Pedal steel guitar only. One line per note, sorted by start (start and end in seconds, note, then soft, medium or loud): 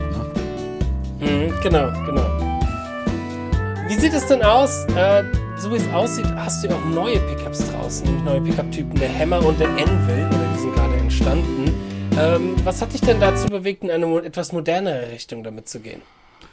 0.00 0.56 D5 medium
1.50 1.71 D5 medium
1.72 1.95 E5 medium
1.95 2.41 D5 medium
2.42 2.62 G5 loud
2.64 2.86 E5 medium
2.86 3.09 D5 medium
3.09 3.53 B4 medium
3.53 3.75 A4 medium
3.76 4.21 A4 medium
4.22 4.28 C5 medium
4.43 4.90 D5 medium
4.88 4.94 C5 medium
5.12 5.35 B4 medium
5.36 5.79 C#5 medium
5.79 6.00 E5 medium
6.02 6.66 E5 loud
6.70 6.93 C#5 medium
6.94 7.80 D5 medium
9.64 9.85 F#4 medium
9.64 9.85 D5 medium
9.86 10.07 G4 medium
9.86 10.09 E5 loud
10.09 10.51 G4 medium
10.09 10.56 E5 loud
10.55 10.96 E4 medium
10.55 10.97 C5 medium
13.25 13.46 F#4 medium
13.25 13.47 D5 loud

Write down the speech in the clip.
Ne? Mhm, genau, genau. Wie sieht es denn aus? Äh, so wie es aussieht, hast du ja auch neue Pickups draußen, nämlich neue Pickup-Typen, der Hammer und der Anvil, oder die sind gerade entstanden. Ähm, was hat dich denn dazu bewegt, in eine etwas modernere Richtung damit zu gehen?